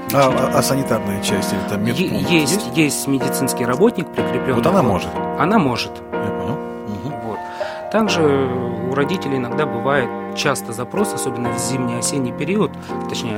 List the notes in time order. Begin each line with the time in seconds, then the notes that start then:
Already playing: D2 D3 F3 C4 D4 A4 A#4
0.30 D#2 F3 A#3 D#4 A#4
0.80 G3
1.28 F3 A#3 D#4 A#4
1.77 F3
2.24 F3 A#3 D#4 G4
3.20 F3 A#3 D#4 A#4
4.18 D#2 F3 A#3 D#4 A#4
4.66 F3 A#3 D#4 G4
5.15 F3 A#3 D#4 A#4
6.12 F3 A#3 D#4 A#4
7.10 D5 F5
7.34 F5 A5
7.60 D#5 G5
7.83 D5 F5
8.06 G1 G2 F3 G3 D4 F4 A#4
9.02 G3 D4 F4 A#4
9.50 G3 D4 F4 A#4
9.99 G3 D4 F4 A#4
10.96 G3 D4 F4 A#4
11.44 F1 F2 A#3 C4 F4 C5
11.95 F3
12.89 F3 A#3 C4 F4 G4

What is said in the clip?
лечить. А, а- а санитарная часть или там Е- медпункт есть, есть? есть медицинский работник прикрепленный. Вот она может. Она может. Я понял. Мгм. Вот. Также у родителей иногда бывает часто запрос, особенно в зимний-осенний период, точнее